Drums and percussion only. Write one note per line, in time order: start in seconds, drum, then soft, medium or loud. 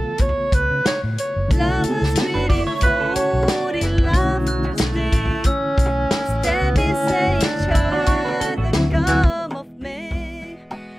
0.18 kick medium
0.18 closed hi-hat medium
0.52 kick medium
0.52 closed hi-hat medium
0.86 snare loud
0.86 closed hi-hat medium
1.18 closed hi-hat medium
1.51 kick medium
1.51 closed hi-hat medium
1.84 closed hi-hat medium
2.03 snare soft
2.15 snare loud
2.15 closed hi-hat medium
2.50 kick medium
2.50 open hi-hat soft
2.81 kick medium
2.81 closed hi-hat medium
3.16 closed hi-hat medium
3.48 snare loud
3.48 closed hi-hat medium
3.81 snare soft
3.81 closed hi-hat medium
3.98 kick medium
4.13 kick medium
4.13 closed hi-hat medium
4.46 closed hi-hat medium
4.78 snare loud
4.78 closed hi-hat medium
5.12 kick medium
5.12 closed hi-hat medium
5.44 kick medium
5.44 closed hi-hat medium
5.78 kick medium
5.78 closed hi-hat medium
6.11 snare loud
6.11 closed hi-hat medium
6.43 snare soft
6.43 closed hi-hat medium
6.76 kick medium
6.76 closed hi-hat medium
7.08 closed hi-hat medium
7.40 snare loud
7.40 closed hi-hat medium
7.75 kick medium
7.75 closed hi-hat medium
8.06 kick medium
8.06 closed hi-hat medium
8.41 closed hi-hat medium
8.73 snare loud
8.73 closed hi-hat medium
9.07 snare soft
9.07 closed hi-hat medium
9.24 kick medium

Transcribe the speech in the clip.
Love was reading for in love to stay, to stand beside each other, come of May.